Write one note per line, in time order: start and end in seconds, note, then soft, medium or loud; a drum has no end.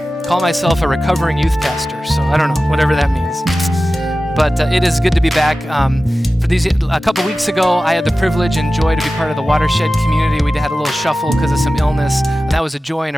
0.00 0.18 C3 medium
0.00 0.19 A#3 medium
0.00 0.20 D4 medium
0.00 0.21 E4 medium
0.00 0.22 C5 medium
0.00 0.73 D5 medium
0.00 0.72 E5 medium
0.00 0.21 G5 medium
0.00 swell medium
0.24 0.67 A5 medium
0.24 closed hi-hat soft
0.40 closed hi-hat soft
0.55 closed hi-hat medium
0.66 3.41 D3 medium
0.66 3.42 A3 medium
0.70 1.86 D2 loud
0.70 3.43 D4 medium
0.70 3.45 F4 medium
0.70 1.11 F5 loud
0.70 kick loud
0.70 closed hi-hat medium
0.75 3.46 C5 medium
1.12 1.20 A#5 medium
1.12 closed hi-hat medium
1.18 2.10 A5 loud
1.43 kick loud
1.63 3.90 E5 medium
1.63 clap loud
1.63 closed hi-hat medium
2.09 2.31 D2 medium
2.09 2.53 A#5 loud
2.36 2.57 D3 loud
2.55 2.93 D2 medium
2.55 3.44 A5 loud
2.55 closed hi-hat medium
3.01 3.23 E2 medium
3.01 kick loud
3.45 3.94 F2 loud
3.45 4.40 D#3 medium
3.45 4.39 F3 medium
3.45 4.39 C4 medium
3.45 4.40 G4 medium
3.45 4.41 G5 loud
3.45 clap loud
3.45 closed hi-hat medium
3.50 4.40 A4 medium
3.94 4.32 A1 loud
3.94 4.82 C5 medium
3.94 closed hi-hat medium
4.35 8.02 A#2 medium
4.35 8.04 A#3 medium
4.39 5.55 A#1 loud
4.39 8.05 D4 medium
4.39 8.06 A4 medium
4.39 5.32 F5 loud
4.39 kick loud
4.39 closed hi-hat medium
4.44 8.07 C5 medium
4.85 closed hi-hat medium
5.12 kick loud
5.32 clap loud
5.32 closed hi-hat medium
5.78 6.00 C2 medium
6.05 6.21 A#2 medium
6.24 6.62 A#1 loud
6.24 closed hi-hat medium
6.70 6.93 C2 medium
6.70 kick loud
7.17 8.05 D5 medium
7.17 clap loud
7.17 closed hi-hat medium
7.63 8.51 D5 medium
7.63 closed hi-hat medium
8.04 11.26 A2 medium
8.04 11.27 A3 medium
8.09 9.24 A1 loud
8.09 11.28 E3 medium
8.09 11.29 G4 medium
8.09 8.52 F5 loud
8.09 kick loud
8.09 closed hi-hat medium
8.14 11.30 C5 medium
8.54 9.44 A5 loud
8.54 closed hi-hat medium
8.81 kick loud
9.01 11.64 E5 medium
9.01 clap loud
9.01 closed hi-hat medium
9.48 9.70 A1 loud
9.48 10.81 C6 loud
9.74 9.90 A2 medium
9.94 10.32 A1 loud
9.94 closed hi-hat medium
10.40 10.62 A#1 medium
10.40 kick loud
10.81 10.89 C6 medium
10.86 11.79 A#5 loud
10.86 clap loud
10.86 closed hi-hat medium
11.27 12.61 C3 medium
11.27 12.61 A#3 medium
11.32 11.70 C2 loud
11.32 12.61 D4 medium
11.32 12.61 E4 medium
11.32 closed hi-hat medium
11.36 12.61 C5 medium
11.78 12.61 C2 loud
11.78 12.61 G5 loud
11.78 kick loud
11.78 closed hi-hat medium
12.25 closed hi-hat medium
12.51 kick loud
12.51 cross-stick medium
12.51 closed hi-hat medium